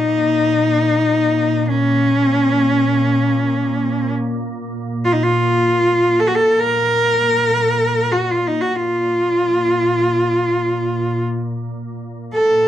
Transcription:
Already playing: A#2 D#4
1.69 C#4
5.05 F4
5.12 D#4
5.23 F4
6.20 A4
6.27 F#4
6.36 A4
6.60 A#4
8.12 F#4
8.31 F4
8.47 D#4
8.61 F#4
8.76 F4
11.57 A#2
12.34 A4

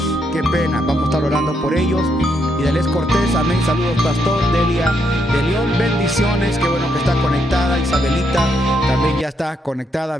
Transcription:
Already playing: D#2 G3 A#3 C4 D#4 G4 C5 D#6
0.00 C4
0.22 A#4
0.44 D#2 G3 D6
0.66 D#4
0.88 D2 C4
1.11 D#4
1.32 D#3 C6
1.54 D#4
1.76 D#2 C4
1.98 A#4
2.20 D#2 G3 D#6
2.43 D#4
2.65 D#2 C4
2.87 D#4
3.09 A#1 A#2 D3 F3 A#3 D4 G#4 A#4 F5 D6
3.52 A#1 F3 A#3 D4 F4 G#4
3.97 A#1 A#2 D3 F3 A#3 D4 G#4 D6
4.41 A#1 F3 A#3 D4 F4 G#4
4.85 A#1 F3 G#3 A#3 D4 G#4 F6
5.29 A#1 F3 A#3 D4 G#4 A#4
5.73 A#1 A#2 D3 F3 A#3 D4 G#4
6.17 A#1 F3 A#3 D4 G#4 A#4
6.61 C2 C3 G3 A#3 E4 G4 A#4 C5 G5 D6
7.05 C2 E4 G4
7.09 A#3
7.50 C2 C3 G3 A#3 C4 E4 G4
7.93 C2 A#3 E4 G4 E6
8.37 C2 G3 A#3 E4 C6
8.41 G4
8.82 C2 A#3 E4 G4 A#4

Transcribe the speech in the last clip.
Qué pena, vamos a estar orando por ellos. Y Delés Cortés, amén. Saludos, pastor. Delia de León, bendiciones. Qué bueno que está conectada. Isabelita también ya está conectada.